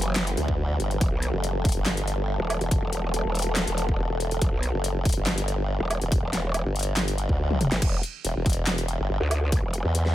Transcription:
0.00 0.36 F#1 loud
0.00 7.78 E3 medium
0.00 7.78 G3 medium
0.00 7.78 B3 medium
0.00 7.78 G4 medium
0.00 0.99 B4 medium
0.00 closed hi-hat medium
0.16 snare loud
0.16 clap medium
0.16 closed hi-hat medium
0.27 closed hi-hat medium
0.37 0.78 D2 medium
0.37 closed hi-hat medium
0.48 kick medium
0.80 0.99 G1 loud
0.80 closed hi-hat soft
0.91 closed hi-hat soft
1.01 1.10 E1 loud
1.01 7.80 A4 medium
1.01 kick loud
1.01 closed hi-hat medium
1.12 1.32 B1 loud
1.22 closed hi-hat medium
1.33 1.74 F#1 loud
1.44 closed hi-hat medium
1.65 kick loud
1.65 closed hi-hat soft
1.69 closed hi-hat medium
1.72 2.38 G1 loud
1.72 closed hi-hat medium
1.86 snare loud
1.86 clap medium
1.86 closed hi-hat medium
1.97 closed hi-hat medium
2.07 closed hi-hat medium
2.40 2.59 E1 loud
2.50 closed hi-hat soft
2.50 low woodblock medium
2.61 2.81 E1 loud
2.61 closed hi-hat soft
2.71 kick loud
2.71 closed hi-hat medium
2.82 3.23 E1 loud
2.93 closed hi-hat medium
3.14 closed hi-hat medium
3.25 3.66 E1 medium
3.35 closed hi-hat medium
3.39 closed hi-hat medium
3.42 closed hi-hat medium
3.56 snare loud
3.56 clap medium
3.56 closed hi-hat medium
3.67 3.97 E1 loud
3.67 closed hi-hat medium
3.78 closed hi-hat medium
3.89 kick medium
3.99 4.40 E1 loud
4.20 closed hi-hat medium
4.31 closed hi-hat soft
4.42 4.51 E1 loud
4.42 kick loud
4.42 closed hi-hat medium
4.53 4.72 B1 loud
4.63 closed hi-hat medium
4.74 5.15 F#1 loud
4.84 closed hi-hat medium
5.05 kick loud
5.05 closed hi-hat medium
5.09 closed hi-hat medium
5.12 5.78 G1 loud
5.12 closed hi-hat medium
5.27 snare loud
5.27 clap medium
5.27 closed hi-hat medium
5.38 closed hi-hat medium
5.48 closed hi-hat medium
5.80 6.00 E1 loud
5.91 closed hi-hat medium
5.91 low woodblock medium
6.01 6.21 E1 loud
6.01 closed hi-hat soft
6.12 kick loud
6.12 closed hi-hat medium
6.23 6.64 E1 loud
6.33 snare medium
6.33 closed hi-hat medium
6.54 closed hi-hat medium
6.54 low woodblock medium
6.65 7.27 G1 loud
6.76 closed hi-hat medium
6.79 closed hi-hat medium
6.83 closed hi-hat medium
6.97 snare loud
6.97 clap medium
6.97 closed hi-hat medium
7.08 closed hi-hat medium
7.18 closed hi-hat medium
7.29 7.70 D2 loud
7.29 kick medium
7.50 high tom medium
7.61 closed hi-hat medium
7.61 mid tom medium
7.72 7.80 G1 loud
7.72 snare medium
7.72 closed hi-hat soft
7.82 8.02 E1 loud
7.82 kick loud
7.82 closed hi-hat medium
7.82 crash loud
8.03 closed hi-hat medium
8.25 8.34 E1 loud
8.25 closed hi-hat medium
8.36 8.98 E1 medium
8.46 kick loud
8.46 closed hi-hat medium
8.50 closed hi-hat medium
8.53 closed hi-hat medium
8.67 snare loud
8.67 clap medium
8.67 closed hi-hat medium
8.78 closed hi-hat medium
8.88 closed hi-hat medium
8.99 9.08 G1 loud
9.10 9.19 G1 loud
9.21 9.61 D2 loud
9.31 closed hi-hat medium
9.31 low woodblock medium
9.52 kick loud
9.52 closed hi-hat medium
9.63 9.83 E1 loud
9.74 closed hi-hat medium
9.84 10.14 E2 loud
9.95 closed hi-hat medium
10.06 snare soft

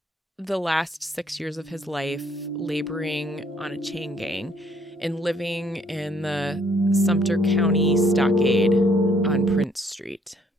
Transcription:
0.33 6.31 D4 medium
0.70 6.60 F5 medium
1.08 7.28 C5 medium
1.08 6.80 E5 medium
5.28 9.64 G3 medium
5.95 9.64 F4 medium
6.20 9.64 A4 medium
6.63 9.64 A#4 medium

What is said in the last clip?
the last six years of his life laboring on a chain gang and living in the Sumter County stockade on Prince Street.